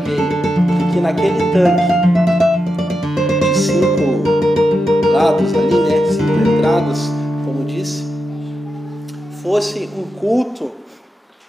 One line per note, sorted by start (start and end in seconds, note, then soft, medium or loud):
0.05 3.01 D3 medium
0.18 0.29 A4 medium
0.30 0.42 A4 medium
0.44 0.56 A4 loud
0.56 1.52 F3 medium
0.68 0.78 A4 medium
0.80 0.91 A4 loud
0.92 1.06 A4 medium
1.17 1.27 A4 medium
1.28 1.38 A4 loud
1.39 1.53 A4 loud
1.53 2.02 F3 medium
1.65 1.77 F5 loud
1.78 1.88 F5 loud
1.89 2.03 F5 loud
2.03 2.52 F3 medium
2.15 2.26 E5 loud
2.27 2.39 E5 loud
2.40 2.53 E5 loud
2.54 3.01 F3 medium
2.66 2.77 D5 medium
2.78 2.89 D5 loud
2.90 3.04 D5 loud
3.03 6.18 D3 loud
3.17 3.28 C5 loud
3.29 3.40 C5 loud
3.41 3.56 C5 loud
3.55 4.70 G3 medium
3.69 3.81 C5 loud
3.82 3.96 C5 loud
3.97 4.12 C5 loud
4.25 4.40 A#4 loud
4.42 4.55 A#4 loud
4.56 4.72 A#4 loud
4.71 5.37 G3 medium
4.87 5.01 A#4 loud
5.03 5.19 A#4 loud
5.20 5.37 A#4 loud
5.38 6.07 G3 medium
5.54 5.70 A#4 loud
5.71 5.88 A#4 loud
5.90 6.09 A#4 loud
6.08 6.49 G3 medium
6.19 10.36 D3 medium
6.27 6.44 A#4 medium
6.34 10.40 A3 medium
6.45 6.62 A#4 medium
6.49 10.40 F4 medium
6.63 10.40 A4 medium
6.63 6.78 A#4 loud
6.79 10.40 D5 medium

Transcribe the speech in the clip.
meio, e que naquele tanque de cinco lados ali, né, cinco entradas, como disse, fosse um culto